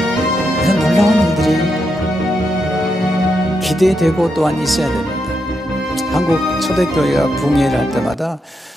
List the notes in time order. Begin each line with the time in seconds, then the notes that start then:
Already playing: A#2 F#3 A#3 A#4 D#5 F#5 A#5
0.15 D#2 C4 D#4 A#4 C5 D#5 C6
0.35 D#2 D#4 A#4 C5
0.56 D#2 D#4 A#4 D5
0.76 D#2 A#3 D#4 A#4 D#5 A#5
0.97 D#2 D#4 A#4
1.17 D#2 D#4 A#4
1.36 D#2 D#3 D#4 A#4 D#5 F#5
1.57 D#2 D#4 A#4
1.77 D#2 D#4 A#4
1.97 D#2 F#3 D#4 F#4 A#4 D#5 F#5
2.19 D#2 D#4 A#4
2.39 D#2 D#4 A#4
2.59 D#2 D3
2.81 D#2
3.02 D#2
3.20 D#2 D#4
3.44 D#2
3.63 D#2
3.82 D#2 D3 F#3 F#4 F#5
4.05 D#2
4.24 D#2 A#3 A#4 A#5
4.43 C2 G2 G3 A#3 C4 D#4 A#4 C5 A#5
4.64 C2 D#4 C5
4.86 C2 D#4 C5
5.07 C2 C4 D#4 C5 C6
5.28 C2 D#4 C5
5.48 C2 D#4 C5
5.67 C2 C4 D#4 C5 G5 C6
5.88 C2 D#4 C5
6.07 C2 D#4 C5
6.29 C2 D#4 C5 D#5 D#6
6.49 C2 D#4 C5
6.69 C2 D#4 C5
6.90 C2 C4 D#4 C5 F5 C6
7.11 C2 D#4 C5 D#5
7.31 C2 D#4 C5 D5
7.51 C2 G3 D#4 G4 C5 G5
7.72 C2 D#4 C5
7.90 C2 A3 D#4 A4 C5 A5
8.11 G3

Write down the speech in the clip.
이런 놀라운 일들이 기대되고 또한 있어야 됩니다. 한국 초대교회가 부흥회를 할 때마다